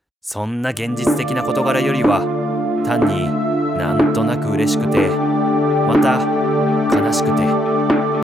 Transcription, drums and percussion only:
0.58 closed hi-hat, shaker
0.71 closed hi-hat, shaker
0.83 open hi-hat
0.95 closed hi-hat, shaker
1.07 snare, closed hi-hat, shaker
1.20 closed hi-hat, shaker
1.31 open hi-hat
1.44 closed hi-hat, shaker
1.56 closed hi-hat, shaker
1.69 shaker
1.80 open hi-hat
1.93 closed hi-hat, shaker
2.04 snare, closed hi-hat, shaker
2.17 closed hi-hat, shaker
2.29 open hi-hat
2.42 closed hi-hat, shaker
2.53 closed hi-hat, shaker
2.66 closed hi-hat, shaker
2.78 open hi-hat
2.90 closed hi-hat, shaker
3.02 snare, closed hi-hat, shaker
3.15 closed hi-hat, shaker
3.26 open hi-hat
3.39 closed hi-hat, shaker
3.51 closed hi-hat, shaker
3.64 closed hi-hat, shaker
3.75 open hi-hat
3.88 closed hi-hat, shaker
3.99 snare, closed hi-hat, shaker
4.12 closed hi-hat, shaker
4.24 open hi-hat
4.37 closed hi-hat, shaker
4.49 closed hi-hat, shaker
4.61 closed hi-hat, shaker
4.73 open hi-hat
4.86 closed hi-hat, shaker
4.97 snare, closed hi-hat, shaker
5.10 closed hi-hat, shaker
5.22 open hi-hat
5.35 closed hi-hat, shaker
5.46 closed hi-hat, shaker
5.60 shaker
5.70 open hi-hat
5.83 closed hi-hat, shaker
5.95 snare, closed hi-hat, shaker
6.08 closed hi-hat, shaker
6.19 open hi-hat
6.32 closed hi-hat, shaker
6.44 closed hi-hat, shaker
6.56 closed hi-hat, shaker
6.68 open hi-hat
6.81 closed hi-hat, shaker
6.92 snare, closed hi-hat, shaker
7.05 closed hi-hat, shaker
7.17 open hi-hat
7.30 closed hi-hat, shaker
7.41 closed hi-hat, shaker
7.54 closed hi-hat, shaker
7.66 open hi-hat
7.78 closed hi-hat, shaker
7.90 snare, closed hi-hat, shaker
8.03 closed hi-hat, shaker
8.14 open hi-hat

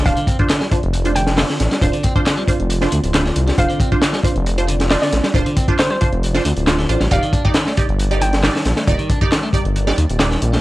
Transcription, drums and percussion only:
0.06 kick, closed hi-hat
0.17 closed hi-hat
0.27 kick, closed hi-hat
0.39 kick, closed hi-hat
0.49 snare, clap, closed hi-hat
0.61 snare, closed hi-hat
0.71 kick, closed hi-hat
0.83 closed hi-hat
0.93 closed hi-hat
1.05 closed hi-hat
1.16 closed hi-hat
1.27 snare, closed hi-hat
1.38 snare, clap, closed hi-hat, open hi-hat
1.49 snare, closed hi-hat
1.60 snare, closed hi-hat
1.71 snare, closed hi-hat
1.82 kick, closed hi-hat
1.93 closed hi-hat
2.03 kick, closed hi-hat
2.16 kick, closed hi-hat
2.26 snare, clap, closed hi-hat
2.38 closed hi-hat
2.48 kick, closed hi-hat
2.60 closed hi-hat
2.70 closed hi-hat
2.81 snare, closed hi-hat
2.92 closed hi-hat
3.04 closed hi-hat
3.14 snare, clap, closed hi-hat
3.26 snare, closed hi-hat
3.36 closed hi-hat
3.47 snare, closed hi-hat
3.58 kick, closed hi-hat
3.70 closed hi-hat
3.80 kick, closed hi-hat
3.92 kick, closed hi-hat
4.02 snare, clap, closed hi-hat
4.13 snare, closed hi-hat
4.24 kick, closed hi-hat
4.36 closed hi-hat
4.46 closed hi-hat
4.58 closed hi-hat
4.69 closed hi-hat
4.80 snare, closed hi-hat
4.90 snare, clap, closed hi-hat, open hi-hat
5.02 snare, closed hi-hat
5.13 snare, closed hi-hat
5.24 snare, closed hi-hat
5.34 kick, closed hi-hat
5.46 closed hi-hat
5.57 kick, closed hi-hat
5.68 kick, closed hi-hat
5.79 snare, clap, closed hi-hat
5.90 closed hi-hat
6.01 kick, closed hi-hat
6.13 closed hi-hat
6.23 closed hi-hat
6.34 snare, closed hi-hat
6.45 closed hi-hat
6.57 closed hi-hat
6.67 snare, clap, closed hi-hat
6.79 snare, closed hi-hat
6.89 closed hi-hat
7.00 snare, closed hi-hat
7.11 kick, closed hi-hat
7.23 closed hi-hat
7.33 kick, closed hi-hat
7.45 kick, closed hi-hat
7.54 snare, clap, closed hi-hat
7.55 closed hi-hat
7.67 snare, closed hi-hat
7.77 kick, closed hi-hat
7.89 closed hi-hat
7.99 closed hi-hat
8.11 closed hi-hat
8.22 closed hi-hat
8.33 snare, closed hi-hat
8.43 snare, clap, closed hi-hat, open hi-hat
8.55 snare, closed hi-hat
8.65 snare, closed hi-hat
8.76 snare, closed hi-hat
8.87 kick, closed hi-hat
8.99 closed hi-hat
9.10 kick, closed hi-hat
9.21 kick, closed hi-hat
9.32 snare, clap, closed hi-hat
9.43 closed hi-hat
9.53 kick, closed hi-hat
9.65 closed hi-hat
9.76 closed hi-hat
9.87 snare, closed hi-hat
9.98 closed hi-hat
10.10 closed hi-hat
10.19 snare, clap, closed hi-hat
10.31 snare, closed hi-hat
10.42 closed hi-hat
10.53 snare, closed hi-hat

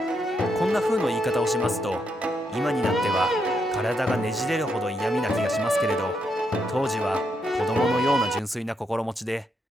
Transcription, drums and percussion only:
0.39 frame drum
0.86 frame drum
1.02 frame drum
1.32 frame drum
1.63 frame drum
1.93 frame drum
2.23 frame drum
2.69 frame drum
2.84 frame drum
3.30 frame drum
3.46 frame drum
3.75 frame drum
4.07 frame drum
4.37 frame drum
4.67 frame drum
5.29 frame drum
5.76 frame drum
5.91 frame drum
6.22 frame drum
6.52 frame drum
6.84 frame drum
7.14 frame drum
7.76 frame drum

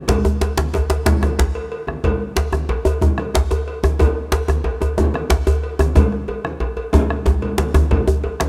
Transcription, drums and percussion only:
0.08 bombo low, cowbell, djembe slap, high conga, djembe bass, low conga
0.25 high conga, djembe tone
0.41 cowbell, djembe slap, high conga, djembe tone
0.58 bombo rim, djembe slap, high conga
0.74 bombo rim, cowbell, djembe slap, djembe tone, djembe bass
0.90 cowbell, djembe slap, high conga, djembe tone
1.06 bombo rim, bombo low, djembe slap, low conga
1.22 bombo rim, cowbell, djembe slap, high conga, djembe tone
1.39 bombo rim, djembe slap, djembe tone, djembe bass
1.55 cowbell
1.72 cowbell
1.87 bombo rim, djembe tone, high conga
2.04 bombo low, cowbell, djembe slap, high conga, djembe bass, low conga
2.22 high conga
2.36 cowbell, djembe slap, djembe tone, high conga
2.53 bombo rim, djembe slap, djembe tone, high conga
2.69 bombo rim, cowbell, djembe slap, high conga, djembe bass
2.85 cowbell, djembe tone, high conga
3.01 bombo rim, bombo low, djembe slap, djembe tone, low conga
3.18 bombo rim, cowbell, djembe slap, high conga
3.34 bombo rim, djembe slap, djembe tone, djembe bass
3.51 cowbell, djembe tone
3.68 cowbell
3.83 bombo rim, djembe tone, high conga
3.99 bombo low, cowbell, djembe slap, high conga, djembe tone, djembe bass, low conga
4.32 cowbell, djembe slap, djembe tone, high conga
4.48 bombo rim, djembe slap, djembe tone, high conga
4.64 bombo rim, cowbell, djembe slap, high conga, djembe bass
4.81 cowbell, djembe tone, high conga
4.97 bombo rim, bombo low, djembe slap, djembe tone, low conga
5.13 bombo rim, cowbell, djembe slap, high conga
5.30 bombo rim, djembe slap, djembe tone, djembe bass
5.47 cowbell, djembe tone
5.64 cowbell
5.79 bombo rim, djembe tone, high conga
5.95 bombo rim, bombo low, cowbell, djembe slap, high conga, djembe tone, low conga, djembe bass
6.12 bombo rim, high conga
6.28 cowbell, high conga, djembe tone
6.45 bombo rim, high conga
6.60 cowbell, djembe slap, high conga, djembe bass
6.77 bombo rim, cowbell, djembe tone
6.93 bombo rim, bombo low, djembe tone, low conga
7.10 bombo rim, cowbell, low conga
7.26 bombo rim, djembe slap, djembe tone, djembe bass, low conga
7.42 cowbell, djembe slap, low conga
7.58 cowbell, djembe slap, high conga
7.74 bombo rim, djembe tone, high conga
7.91 bombo low, cowbell, djembe slap, high conga, djembe bass, low conga
8.08 djembe tone, high conga
8.24 cowbell, djembe tone, high conga
8.40 bombo rim, djembe slap, high conga

